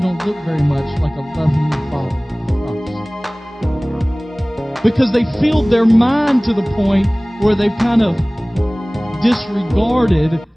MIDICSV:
0, 0, Header, 1, 6, 480
1, 0, Start_track
1, 0, Key_signature, 6, "major"
1, 0, Tempo, 759494
1, 1573, Time_signature, 4, 2, 24, 8
1, 6601, End_track
2, 0, Start_track
2, 0, Title_t, "String section"
2, 0, Program_c, 0, 48
2, 0, Note_on_c, 0, 68, 82
2, 0, Note_on_c, 0, 77, 76
2, 0, Note_on_c, 0, 82, 92
2, 1548, Note_off_c, 0, 77, 0
2, 1553, Note_off_c, 0, 82, 0
2, 1554, Note_off_c, 0, 68, 0
2, 1573, Note_on_c, 0, 68, 78
2, 1573, Note_on_c, 0, 75, 70
2, 1573, Note_on_c, 0, 84, 84
2, 2286, Note_off_c, 0, 68, 0
2, 2286, Note_off_c, 0, 75, 0
2, 2286, Note_off_c, 0, 84, 0
2, 2294, Note_on_c, 0, 77, 79
2, 2295, Note_on_c, 0, 70, 84
2, 2295, Note_on_c, 0, 75, 79
2, 3482, Note_off_c, 0, 70, 0
2, 3482, Note_off_c, 0, 75, 0
2, 3482, Note_off_c, 0, 77, 0
2, 3492, Note_on_c, 0, 82, 92
2, 3493, Note_on_c, 0, 68, 83
2, 3493, Note_on_c, 0, 77, 76
2, 5393, Note_off_c, 0, 82, 0
2, 5394, Note_off_c, 0, 68, 0
2, 5394, Note_off_c, 0, 77, 0
2, 5413, Note_on_c, 0, 84, 89
2, 5414, Note_on_c, 0, 68, 79
2, 5414, Note_on_c, 0, 75, 77
2, 5415, Note_on_c, 0, 78, 71
2, 6126, Note_off_c, 0, 68, 0
2, 6126, Note_off_c, 0, 84, 0
2, 6127, Note_off_c, 0, 78, 0
2, 6136, Note_on_c, 0, 70, 86
2, 6137, Note_on_c, 0, 77, 80
2, 6601, Note_off_c, 0, 70, 0
2, 6601, Note_off_c, 0, 75, 0
2, 6601, Note_off_c, 0, 77, 0
2, 6601, End_track
3, 0, Start_track
3, 0, Title_t, "FM electric piano"
3, 0, Program_c, 1, 5
3, 0, Control_c, 1, 64, 127
3, 0, Note_on_c, 1, 54, 91
3, 0, Note_on_c, 1, 58, 83
3, 0, Note_on_c, 1, 65, 84
3, 0, Note_on_c, 1, 68, 99
3, 1519, Note_off_c, 1, 54, 0
3, 1523, Note_off_c, 1, 58, 0
3, 1525, Note_off_c, 1, 65, 0
3, 1529, Note_off_c, 1, 68, 0
3, 1561, Note_on_c, 1, 54, 80
3, 1568, Note_on_c, 1, 60, 73
3, 1574, Note_on_c, 1, 63, 71
3, 1580, Note_on_c, 1, 68, 87
3, 1582, Control_c, 1, 64, 0
3, 1698, Control_c, 1, 64, 127
3, 2240, Note_off_c, 1, 54, 0
3, 2243, Note_off_c, 1, 60, 0
3, 2246, Note_off_c, 1, 63, 0
3, 2249, Note_off_c, 1, 68, 0
3, 2282, Note_on_c, 1, 53, 91
3, 2289, Note_on_c, 1, 59, 83
3, 2296, Note_on_c, 1, 63, 86
3, 2302, Control_c, 1, 64, 0
3, 2302, Note_on_c, 1, 70, 98
3, 2420, Control_c, 1, 64, 127
3, 3440, Note_off_c, 1, 53, 0
3, 3444, Note_off_c, 1, 59, 0
3, 3447, Note_off_c, 1, 63, 0
3, 3450, Note_off_c, 1, 70, 0
3, 3484, Note_on_c, 1, 54, 91
3, 3490, Note_on_c, 1, 58, 84
3, 3496, Note_on_c, 1, 65, 82
3, 3500, Control_c, 1, 64, 0
3, 3502, Note_on_c, 1, 68, 100
3, 3621, Control_c, 1, 64, 127
3, 5361, Note_off_c, 1, 54, 0
3, 5364, Note_off_c, 1, 58, 0
3, 5367, Note_off_c, 1, 65, 0
3, 5370, Note_off_c, 1, 68, 0
3, 5402, Note_on_c, 1, 54, 80
3, 5410, Note_on_c, 1, 60, 74
3, 5415, Note_on_c, 1, 63, 74
3, 5421, Control_c, 1, 64, 0
3, 5422, Note_on_c, 1, 68, 87
3, 5522, Control_c, 1, 64, 127
3, 6080, Note_off_c, 1, 54, 0
3, 6084, Note_off_c, 1, 60, 0
3, 6087, Note_off_c, 1, 63, 0
3, 6090, Note_off_c, 1, 68, 0
3, 6123, Note_on_c, 1, 53, 90
3, 6130, Note_on_c, 1, 59, 82
3, 6135, Note_on_c, 1, 63, 85
3, 6142, Control_c, 1, 64, 0
3, 6142, Note_on_c, 1, 70, 101
3, 6250, Control_c, 1, 64, 127
3, 6601, Note_off_c, 1, 53, 0
3, 6601, Note_off_c, 1, 59, 0
3, 6601, Note_off_c, 1, 63, 0
3, 6601, Note_off_c, 1, 70, 0
3, 6601, End_track
4, 0, Start_track
4, 0, Title_t, "Fretless electric bass"
4, 0, Program_c, 2, 35
4, 372, Note_on_c, 2, 30, 89
4, 473, Note_off_c, 2, 30, 0
4, 494, Note_on_c, 2, 30, 97
4, 592, Note_off_c, 2, 30, 0
4, 851, Note_on_c, 2, 30, 93
4, 952, Note_off_c, 2, 30, 0
4, 1091, Note_on_c, 2, 37, 97
4, 1213, Note_on_c, 2, 42, 91
4, 1223, Note_off_c, 2, 37, 0
4, 1312, Note_off_c, 2, 42, 0
4, 1455, Note_on_c, 2, 34, 79
4, 1553, Note_off_c, 2, 34, 0
4, 1813, Note_on_c, 2, 44, 90
4, 1913, Note_off_c, 2, 44, 0
4, 2294, Note_on_c, 2, 37, 89
4, 2394, Note_off_c, 2, 37, 0
4, 2413, Note_on_c, 2, 37, 99
4, 2512, Note_off_c, 2, 37, 0
4, 2894, Note_on_c, 2, 49, 90
4, 2992, Note_off_c, 2, 49, 0
4, 3376, Note_on_c, 2, 44, 81
4, 3473, Note_off_c, 2, 44, 0
4, 3492, Note_on_c, 2, 30, 99
4, 3593, Note_off_c, 2, 30, 0
4, 3732, Note_on_c, 2, 42, 91
4, 3833, Note_off_c, 2, 42, 0
4, 4213, Note_on_c, 2, 30, 90
4, 4313, Note_off_c, 2, 30, 0
4, 4337, Note_on_c, 2, 30, 100
4, 4434, Note_off_c, 2, 30, 0
4, 4697, Note_on_c, 2, 30, 94
4, 4795, Note_off_c, 2, 30, 0
4, 4936, Note_on_c, 2, 37, 98
4, 5056, Note_on_c, 2, 42, 93
4, 5065, Note_off_c, 2, 37, 0
4, 5153, Note_off_c, 2, 42, 0
4, 5296, Note_on_c, 2, 34, 81
4, 5393, Note_off_c, 2, 34, 0
4, 5655, Note_on_c, 2, 44, 90
4, 5754, Note_off_c, 2, 44, 0
4, 6133, Note_on_c, 2, 37, 89
4, 6233, Note_off_c, 2, 37, 0
4, 6255, Note_on_c, 2, 37, 101
4, 6353, Note_off_c, 2, 37, 0
4, 6601, End_track
5, 0, Start_track
5, 0, Title_t, "Muted fretless electric bass strokes"
5, 973, Note_on_c, 9, 29, 44
5, 1037, Note_off_c, 9, 29, 0
5, 4817, Note_on_c, 9, 29, 42
5, 4880, Note_off_c, 9, 29, 0
5, 6601, End_track
6, 0, Start_track
6, 0, Title_t, "Drums"
6, 13, Note_on_c, 9, 42, 50
6, 77, Note_off_c, 9, 42, 0
6, 131, Note_on_c, 9, 39, 106
6, 131, Note_on_c, 9, 42, 75
6, 195, Note_off_c, 9, 39, 0
6, 195, Note_off_c, 9, 42, 0
6, 370, Note_on_c, 9, 42, 78
6, 434, Note_off_c, 9, 42, 0
6, 492, Note_on_c, 9, 42, 51
6, 556, Note_off_c, 9, 42, 0
6, 610, Note_on_c, 9, 42, 74
6, 612, Note_on_c, 9, 36, 107
6, 673, Note_off_c, 9, 42, 0
6, 675, Note_off_c, 9, 36, 0
6, 850, Note_on_c, 9, 42, 75
6, 913, Note_off_c, 9, 42, 0
6, 972, Note_on_c, 9, 42, 50
6, 1035, Note_off_c, 9, 42, 0
6, 1090, Note_on_c, 9, 39, 107
6, 1090, Note_on_c, 9, 42, 72
6, 1153, Note_off_c, 9, 39, 0
6, 1153, Note_off_c, 9, 42, 0
6, 1211, Note_on_c, 9, 42, 33
6, 1274, Note_off_c, 9, 42, 0
6, 1330, Note_on_c, 9, 42, 75
6, 1332, Note_on_c, 9, 36, 56
6, 1393, Note_off_c, 9, 42, 0
6, 1396, Note_off_c, 9, 36, 0
6, 1451, Note_on_c, 9, 42, 50
6, 1515, Note_off_c, 9, 42, 0
6, 1571, Note_on_c, 9, 42, 82
6, 1572, Note_on_c, 9, 36, 115
6, 1634, Note_off_c, 9, 42, 0
6, 1636, Note_off_c, 9, 36, 0
6, 1693, Note_on_c, 9, 42, 37
6, 1756, Note_off_c, 9, 42, 0
6, 1811, Note_on_c, 9, 42, 82
6, 1874, Note_off_c, 9, 42, 0
6, 1932, Note_on_c, 9, 42, 51
6, 1995, Note_off_c, 9, 42, 0
6, 2053, Note_on_c, 9, 39, 113
6, 2053, Note_on_c, 9, 42, 76
6, 2116, Note_off_c, 9, 39, 0
6, 2116, Note_off_c, 9, 42, 0
6, 2292, Note_on_c, 9, 42, 82
6, 2293, Note_on_c, 9, 36, 101
6, 2355, Note_off_c, 9, 42, 0
6, 2356, Note_off_c, 9, 36, 0
6, 2413, Note_on_c, 9, 42, 51
6, 2476, Note_off_c, 9, 42, 0
6, 2531, Note_on_c, 9, 42, 79
6, 2533, Note_on_c, 9, 36, 115
6, 2595, Note_off_c, 9, 42, 0
6, 2596, Note_off_c, 9, 36, 0
6, 2653, Note_on_c, 9, 42, 36
6, 2716, Note_off_c, 9, 42, 0
6, 2772, Note_on_c, 9, 42, 79
6, 2773, Note_on_c, 9, 36, 59
6, 2835, Note_off_c, 9, 42, 0
6, 2836, Note_off_c, 9, 36, 0
6, 2891, Note_on_c, 9, 42, 51
6, 2955, Note_off_c, 9, 42, 0
6, 3010, Note_on_c, 9, 39, 110
6, 3010, Note_on_c, 9, 42, 75
6, 3074, Note_off_c, 9, 39, 0
6, 3074, Note_off_c, 9, 42, 0
6, 3131, Note_on_c, 9, 42, 35
6, 3194, Note_off_c, 9, 42, 0
6, 3250, Note_on_c, 9, 42, 81
6, 3313, Note_off_c, 9, 42, 0
6, 3372, Note_on_c, 9, 42, 54
6, 3435, Note_off_c, 9, 42, 0
6, 3490, Note_on_c, 9, 42, 83
6, 3490, Note_on_c, 9, 49, 101
6, 3490, Note_on_c, 9, 63, 31
6, 3493, Note_on_c, 9, 36, 118
6, 3553, Note_off_c, 9, 42, 0
6, 3553, Note_off_c, 9, 49, 0
6, 3553, Note_off_c, 9, 63, 0
6, 3556, Note_off_c, 9, 36, 0
6, 3730, Note_on_c, 9, 42, 85
6, 3730, Note_on_c, 9, 63, 67
6, 3793, Note_off_c, 9, 42, 0
6, 3793, Note_off_c, 9, 63, 0
6, 3852, Note_on_c, 9, 42, 53
6, 3852, Note_on_c, 9, 63, 36
6, 3915, Note_off_c, 9, 42, 0
6, 3915, Note_off_c, 9, 63, 0
6, 3970, Note_on_c, 9, 39, 118
6, 3970, Note_on_c, 9, 42, 81
6, 3970, Note_on_c, 9, 63, 28
6, 4033, Note_off_c, 9, 39, 0
6, 4033, Note_off_c, 9, 42, 0
6, 4033, Note_off_c, 9, 63, 0
6, 4211, Note_on_c, 9, 42, 84
6, 4211, Note_on_c, 9, 63, 70
6, 4274, Note_off_c, 9, 42, 0
6, 4274, Note_off_c, 9, 63, 0
6, 4332, Note_on_c, 9, 42, 57
6, 4332, Note_on_c, 9, 63, 39
6, 4395, Note_off_c, 9, 42, 0
6, 4395, Note_off_c, 9, 63, 0
6, 4450, Note_on_c, 9, 42, 84
6, 4450, Note_on_c, 9, 63, 30
6, 4453, Note_on_c, 9, 36, 115
6, 4514, Note_off_c, 9, 42, 0
6, 4514, Note_off_c, 9, 63, 0
6, 4516, Note_off_c, 9, 36, 0
6, 4689, Note_on_c, 9, 42, 82
6, 4689, Note_on_c, 9, 63, 68
6, 4753, Note_off_c, 9, 42, 0
6, 4753, Note_off_c, 9, 63, 0
6, 4812, Note_on_c, 9, 42, 53
6, 4812, Note_on_c, 9, 63, 36
6, 4875, Note_off_c, 9, 42, 0
6, 4875, Note_off_c, 9, 63, 0
6, 4931, Note_on_c, 9, 39, 120
6, 4931, Note_on_c, 9, 42, 83
6, 4931, Note_on_c, 9, 63, 28
6, 4994, Note_off_c, 9, 39, 0
6, 4994, Note_off_c, 9, 42, 0
6, 4994, Note_off_c, 9, 63, 0
6, 5052, Note_on_c, 9, 42, 38
6, 5115, Note_off_c, 9, 42, 0
6, 5170, Note_on_c, 9, 42, 82
6, 5170, Note_on_c, 9, 63, 68
6, 5173, Note_on_c, 9, 36, 63
6, 5233, Note_off_c, 9, 42, 0
6, 5233, Note_off_c, 9, 63, 0
6, 5237, Note_off_c, 9, 36, 0
6, 5292, Note_on_c, 9, 42, 54
6, 5292, Note_on_c, 9, 63, 38
6, 5356, Note_off_c, 9, 42, 0
6, 5356, Note_off_c, 9, 63, 0
6, 5411, Note_on_c, 9, 42, 87
6, 5411, Note_on_c, 9, 63, 29
6, 5414, Note_on_c, 9, 36, 119
6, 5474, Note_off_c, 9, 42, 0
6, 5474, Note_off_c, 9, 63, 0
6, 5477, Note_off_c, 9, 36, 0
6, 5651, Note_on_c, 9, 42, 82
6, 5651, Note_on_c, 9, 63, 67
6, 5714, Note_off_c, 9, 42, 0
6, 5714, Note_off_c, 9, 63, 0
6, 5774, Note_on_c, 9, 42, 52
6, 5774, Note_on_c, 9, 63, 37
6, 5837, Note_off_c, 9, 42, 0
6, 5837, Note_off_c, 9, 63, 0
6, 5892, Note_on_c, 9, 39, 120
6, 5892, Note_on_c, 9, 42, 82
6, 5892, Note_on_c, 9, 63, 27
6, 5955, Note_off_c, 9, 39, 0
6, 5955, Note_off_c, 9, 42, 0
6, 5955, Note_off_c, 9, 63, 0
6, 6132, Note_on_c, 9, 42, 85
6, 6132, Note_on_c, 9, 63, 65
6, 6133, Note_on_c, 9, 36, 113
6, 6195, Note_off_c, 9, 42, 0
6, 6195, Note_off_c, 9, 63, 0
6, 6197, Note_off_c, 9, 36, 0
6, 6254, Note_on_c, 9, 42, 55
6, 6254, Note_on_c, 9, 63, 38
6, 6317, Note_off_c, 9, 42, 0
6, 6317, Note_off_c, 9, 63, 0
6, 6371, Note_on_c, 9, 42, 80
6, 6371, Note_on_c, 9, 63, 28
6, 6373, Note_on_c, 9, 36, 121
6, 6434, Note_off_c, 9, 42, 0
6, 6434, Note_off_c, 9, 63, 0
6, 6437, Note_off_c, 9, 36, 0
6, 6601, End_track
0, 0, End_of_file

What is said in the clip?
don't look very much like a loving follower of Christ. Because they filled their mind to the point where they've kind of disregarded